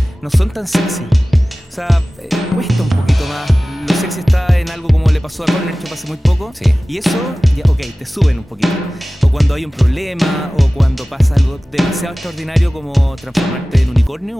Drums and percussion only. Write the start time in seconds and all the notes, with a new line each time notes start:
0.32 kick, closed hi-hat
0.73 snare, closed hi-hat
1.12 kick, closed hi-hat
1.33 kick, closed hi-hat
1.51 closed hi-hat
1.90 kick, closed hi-hat
2.31 snare, closed hi-hat
2.52 high tom
2.70 mid tom, open hi-hat
2.90 closed hi-hat, floor tom
3.09 kick, closed hi-hat, crash
3.48 kick, closed hi-hat
3.88 snare, closed hi-hat
4.28 kick, closed hi-hat
4.49 kick, closed hi-hat
4.67 closed hi-hat
4.89 kick
5.06 kick, closed hi-hat
5.47 snare, closed hi-hat
5.86 open hi-hat
6.06 closed hi-hat
6.25 kick, closed hi-hat
6.64 kick, closed hi-hat
7.04 snare, closed hi-hat
7.44 kick, closed hi-hat
7.65 kick, closed hi-hat
7.83 closed hi-hat
8.22 kick, closed hi-hat
8.62 snare, closed hi-hat
9.01 open hi-hat
9.21 kick, closed hi-hat
9.40 kick, closed hi-hat
9.79 kick, closed hi-hat
10.20 snare, closed hi-hat
10.59 kick, closed hi-hat
10.80 kick, closed hi-hat
10.98 closed hi-hat
11.20 kick
11.37 kick, closed hi-hat
11.78 snare, closed hi-hat
12.17 open hi-hat
12.38 closed hi-hat
12.56 kick, closed hi-hat
12.95 kick, closed hi-hat
13.18 closed hi-hat
13.35 snare, closed hi-hat
13.75 kick, closed hi-hat
13.96 kick, closed hi-hat